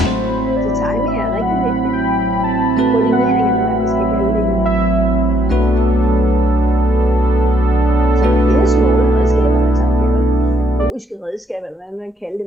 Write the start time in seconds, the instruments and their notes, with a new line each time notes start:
0.04 analog synth bass A1, analog synth pad F#3 C4 E4 B5, tine electric piano F#3 A3 C4 C5, soft synth lead C5
0.56 soft synth lead D5
1.08 soft synth lead E5
1.41 soft synth lead F#5
1.93 soft synth lead G5
2.44 soft synth lead A5
2.77 tine electric piano A3 C4 F#4 B4
3.12 soft synth lead F#5
3.80 soft synth lead E5
4.65 soft synth lead E5
5.49 analog synth bass B1, tine electric piano A3 D4 F#4 B4, analog synth pad B3 D4 A4
8.22 tine electric piano A3 D4 F#4 B4, analog synth pad E4
10.79 soft synth lead D5